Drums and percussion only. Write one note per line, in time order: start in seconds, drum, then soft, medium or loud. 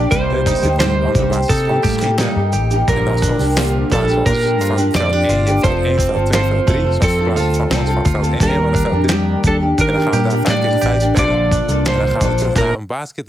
0.11 kick loud
0.11 shaker medium
0.46 kick medium
0.46 clap medium
0.46 shaker medium
0.63 shaker soft
0.80 snare loud
0.80 clap loud
0.80 shaker medium
1.15 kick medium
1.15 shaker medium
1.32 shaker soft
1.49 kick medium
1.49 shaker medium
1.84 kick medium
1.84 shaker soft
2.01 snare soft
2.01 shaker soft
2.18 snare loud
2.18 clap medium
2.18 shaker medium
2.52 shaker soft
2.71 shaker soft
2.88 kick loud
2.88 shaker medium
3.22 kick medium
3.22 shaker medium
3.56 snare loud
3.56 clap loud
3.56 shaker medium
3.92 kick medium
3.92 shaker medium
4.26 kick medium
4.26 shaker medium
4.61 shaker soft
4.78 shaker soft
4.95 snare loud
4.95 clap medium
4.95 shaker medium
5.29 shaker soft
5.47 shaker soft
5.64 kick loud
5.64 shaker medium
5.99 kick medium
5.99 shaker medium
6.33 snare loud
6.33 clap loud
6.33 shaker medium
6.67 kick medium
6.67 shaker soft
7.02 kick loud
7.02 shaker medium
7.37 shaker soft
7.54 shaker soft
7.71 snare loud
7.71 clap medium
7.71 shaker medium
8.05 kick medium
8.05 shaker soft
8.24 shaker soft
8.40 kick loud
8.40 shaker medium
8.75 kick medium
8.75 shaker medium
9.08 snare loud
9.08 clap medium
9.08 shaker medium
9.44 kick medium
9.44 shaker medium
9.78 kick medium
9.78 shaker medium
10.13 shaker soft
10.30 shaker soft
10.46 snare loud
10.46 clap medium
10.46 shaker medium
10.82 shaker soft
11.00 shaker soft
11.17 kick loud
11.17 shaker medium
11.52 kick medium
11.52 shaker medium
11.69 shaker soft
11.86 snare loud
11.86 clap loud
11.86 shaker medium
12.21 kick medium
12.21 shaker medium
12.38 shaker soft
12.56 kick medium
12.56 snare medium
12.56 shaker medium